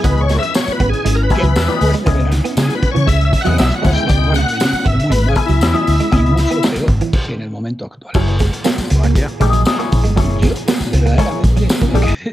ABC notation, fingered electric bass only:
X:1
M:4/4
L:1/16
Q:1/4=118
K:C#dor
V:1 name="Fingered electric bass" clef=bass
C,,3 z3 G,,, z G,,,2 z C,, E,, z =D,, z | C,,3 z C, z2 C, C,,2 z E,, B,,, z =D,, z | C,,3 z3 G,,, z G,,,2 z C,, E,, z =D,, z | C,,3 z3 G,,, z8 z |
F,,,3 z3 C,,2 z2 A,,,2 z2 A,,, =G,,, | F,,,3 z3 C,,2 z2 A,,,2 z2 A,,, =G,,, |]